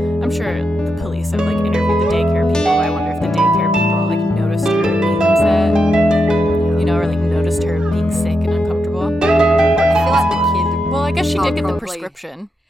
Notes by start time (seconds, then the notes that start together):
Already playing: E2 G#3 G#4
0.24 D4
0.46 E2 G#4
0.79 D4
1.00 E2
1.34 G#3
1.39 C#5
1.55 E2
1.74 B4
1.89 G#4
2.10 E2 E5
2.43 B3
2.55 D4
2.65 E2 G#4 F#5
2.83 G#5
3.00 D4
3.20 A2 E3 G3 C#4 E4
3.38 B5
3.54 G3
3.74 A2 A5
4.10 E4
4.30 A2
4.63 C#4 G4
4.84 G2 A4
5.02 B4
5.18 F#2 E5
5.38 E2 E3 G#3 D4 G#4
5.73 G#3 G5
5.93 E2 E5
6.11 D5
6.29 G#4 B4
6.49 E2
6.83 D4
7.03 E2 G#4
7.36 D4
7.58 E2
7.92 G#3
8.13 E2
8.47 G#4
8.67 E2
9.01 D4
9.21 E2 G#4 E5
9.39 G#4 E5
9.56 D4 E5 G5
9.77 E2 E5 G5
9.95 G#5 B5
10.10 G#3 G#5
10.14 B5
10.31 E2 B5
10.66 G#4
10.85 E2
11.20 D4
11.41 E2 G#4
11.75 D4